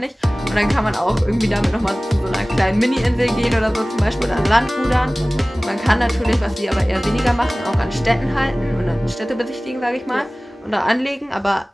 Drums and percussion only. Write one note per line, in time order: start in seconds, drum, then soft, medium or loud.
0.23 kick loud
0.23 closed hi-hat medium
0.23 tambourine soft
0.39 tambourine soft
0.47 cross-stick medium
0.47 open hi-hat loud
0.47 tambourine medium
0.62 tambourine soft
0.70 kick loud
0.70 cross-stick medium
0.70 snare loud
0.70 closed hi-hat medium
0.70 tambourine soft
0.86 tambourine soft
0.94 open hi-hat loud
0.94 tambourine medium
1.09 tambourine soft
1.17 kick loud
1.17 closed hi-hat medium
1.17 tambourine soft
1.32 tambourine soft
1.41 open hi-hat loud
1.41 tambourine medium
1.56 closed hi-hat medium
1.56 tambourine soft
1.64 kick loud
1.64 snare loud
1.64 closed hi-hat medium
1.64 tambourine soft
1.79 tambourine soft
1.88 cross-stick medium
1.88 open hi-hat loud
1.88 tambourine medium
2.03 closed hi-hat soft
2.03 tambourine soft
2.11 kick loud
2.11 closed hi-hat medium
2.11 tambourine soft
2.26 tambourine soft
2.34 cross-stick medium
2.34 open hi-hat loud
2.34 tambourine medium
2.50 tambourine soft
2.50 claves medium
2.58 kick loud
2.58 cross-stick medium
2.58 snare loud
2.58 closed hi-hat medium
2.58 tambourine soft
2.73 tambourine soft
2.81 open hi-hat loud
2.81 tambourine medium
2.96 snare medium
2.96 tambourine soft
3.05 kick loud
3.05 closed hi-hat medium
3.05 tambourine soft
3.20 tambourine soft
3.28 open hi-hat loud
3.28 tambourine medium
3.43 snare medium
3.43 closed hi-hat medium
3.43 tambourine soft
3.52 kick loud
3.52 snare loud
3.52 closed hi-hat medium
3.52 tambourine soft
3.67 tambourine soft
3.75 cross-stick medium
3.75 open hi-hat loud
3.75 tambourine medium
3.90 closed hi-hat soft
3.90 tambourine soft
3.98 kick loud
3.98 closed hi-hat medium
3.98 tambourine soft
4.14 tambourine soft
4.22 cross-stick medium
4.22 open hi-hat loud
4.22 tambourine medium
4.37 tambourine soft
4.45 kick loud
4.45 cross-stick medium
4.45 snare loud
4.45 closed hi-hat medium
4.45 tambourine soft
4.61 tambourine soft
4.69 open hi-hat loud
4.69 tambourine medium
4.84 tambourine soft
4.92 kick loud
4.92 closed hi-hat medium
4.92 tambourine soft
5.07 tambourine soft
5.16 open hi-hat loud
5.16 tambourine medium
5.31 closed hi-hat medium
5.31 tambourine soft
5.39 kick loud
5.39 snare loud
5.39 closed hi-hat medium
5.39 tambourine soft
5.54 tambourine soft
5.63 cross-stick medium
5.63 open hi-hat loud
5.63 tambourine medium
5.78 closed hi-hat soft
5.78 tambourine soft
5.86 kick loud
5.86 closed hi-hat medium
5.86 tambourine soft
6.01 tambourine soft
6.09 cross-stick medium
6.09 open hi-hat loud
6.09 tambourine medium
6.25 tambourine soft
6.25 claves medium
6.33 kick loud
6.33 cross-stick medium
6.33 snare loud
6.33 closed hi-hat medium
6.33 tambourine soft
6.48 tambourine soft
6.56 open hi-hat loud
6.56 tambourine medium
6.72 snare medium
6.72 closed hi-hat soft
6.72 tambourine soft
6.80 kick loud
6.80 closed hi-hat medium
6.80 tambourine soft
6.95 tambourine soft
7.03 open hi-hat loud
7.03 tambourine medium
7.18 snare medium
7.18 closed hi-hat medium
7.18 tambourine soft
7.27 kick loud
7.27 snare loud
7.27 closed hi-hat medium
7.27 tambourine soft
7.42 tambourine soft
7.50 cross-stick medium
7.50 open hi-hat loud
7.50 tambourine medium
7.65 closed hi-hat soft
7.65 tambourine soft
7.73 kick loud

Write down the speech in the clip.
nicht. Und dann kann man auch irgendwie damit nochmal zu so einer kleinen Mini-Insel gehen oder so zum Beispiel oder ja. an Land rudern. Man kann natürlich, was wir aber eher weniger machen, auch an Städten halten und an Städte besichtigen, sage ich mal. Ja. Und da anlegen. Aber